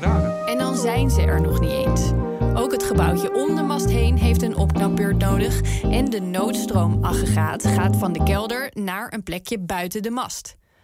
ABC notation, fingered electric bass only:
X:1
M:4/4
L:1/16
Q:1/4=83
K:Eb
V:1 name="Fingered electric bass" clef=bass
E,, z4 B,,, E,, E,, B,,, z B,,, B,,, z B,,, z2 | E,, z4 B,,, E,, E,, z E,, z2 B,,, z A,,, z | A,,, z4 A,, A,,, A,,, A,, z A,, A,, z E,, z2 |]